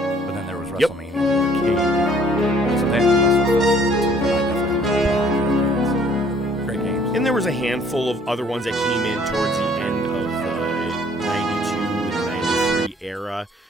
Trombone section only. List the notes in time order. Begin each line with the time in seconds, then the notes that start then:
Already playing: D#3 A#3
1.16 C#3 F3
4.82 C#3 F3
6.74 D#3 F#3
8.35 A2
8.52 B2
8.70 B2
9.16 E3
9.32 C#3
9.78 B2
10.24 E3
10.40 C#3
10.57 B2
10.90 B2
11.21 G#2
12.12 A#2
12.30 B2
12.44 B2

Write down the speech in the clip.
but then there was Yep. WrestleMania the arcade game. Uh, so that and WrestleFest were the two that I definitely remember playing in the arcades. Great games. And there was a handful of other ones that came in towards the end of the 92 and 93 era.